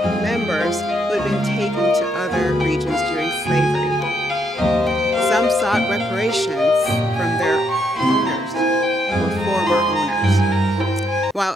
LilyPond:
<<
  \new Staff \with { instrumentName = "Violin" } { \time 4/4 \key ees \mixolydian \tempo 4 = 106 aes''8 g''8 f''8 ees''8 des''16 f''16 g''16 f''16 ees''8 des''16 r16 | aes''8 g''8 f''8 g''8 aes''8 bes''16 aes''16 g''8 f''8 | ees''8 g''8 f''8 ees''16 f''16 g''8 f''16 g''16 f''8 ees''8 | \key c \phrygian g''8 aes''8 bes''8 des'''8 c'''8 bes''8 aes''8 g''8 |
aes''8 bes''8 c'''8 bes''16 aes''16 g''16 aes''16 bes''8 g''8 aes''16 bes''16 | }
  \new Staff \with { instrumentName = "Violin section" } { \time 4/4 \key ees \mixolydian r4 c''4 r4 bes'4 | r4 b'4 r4 b'4 | r4 bes'4 r4 bes'4 | \key c \phrygian r4 des''4 r4 bes'4 |
r4 c''4 r4 c''4 | }
  \new Staff \with { instrumentName = "Violin section" } { \time 4/4 \key ees \mixolydian aes'2 bes'2 | b'4 aes'2. | c''2 bes'2 | \key c \phrygian g'2 e'4 c''4 |
aes'2 bes'4 c''4 | }
  \new Staff \with { instrumentName = "Viola section" } { \time 4/4 \key ees \mixolydian r4 f'4 r4 f'4 | r4 f'4 r4 f'4 | r4 g'4 r4 g'4 | \key c \phrygian r4 g'4 r4 e'4 |
r4 f'4 r4 e'4 | }
  \new Staff \with { instrumentName = "Harpsichord" } { \time 4/4 \key ees \mixolydian <aes c' f'>2 <bes des' f'>2 | <b f' aes'>1 | <bes g' bes'>1 | \key c \phrygian <bes g' des''>2 <bes e' c''>2 |
<aes f' c''>2 <e' c''>2 | }
  \new Staff \with { instrumentName = "Harpsichord" } { \clef bass \time 4/4 \key ees \mixolydian f,4 r4 des,4 r4 | d,4 r4 d,4 r4 | ees,4 r4 bes,4 r4 | \key c \phrygian bes,4 r4 c4 r4 |
f,4 r4 g,4 r4 | }
  \new Staff \with { instrumentName = "Cello section" } { \clef bass \time 4/4 \key ees \mixolydian f,4 r4 des,4 r4 | d,4 r4 d,4 r4 | ees,4 r4 bes,4 r4 | \key c \phrygian bes,4 r4 c4 r4 |
f,4 r4 g,4 r4 | }
>>